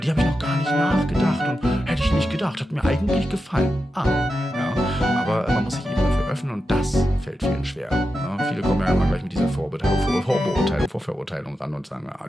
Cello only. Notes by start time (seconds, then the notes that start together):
0.17 B2
0.42 C#3
0.67 D3
0.91 B2
1.14 B2
1.40 D3
1.63 B2
1.88 B2
2.00 A2
4.06 D3
4.29 C#3
4.54 B2
4.77 C#3
5.02 B2
5.24 E3
5.49 B2
5.72 C#3
5.85 B2
7.91 D3
8.14 C#3
8.39 D3
8.63 C#3
8.88 C#3
9.00 E3
9.84 D3
10.08 B3
10.30 G3
10.54 F#3
10.77 D#3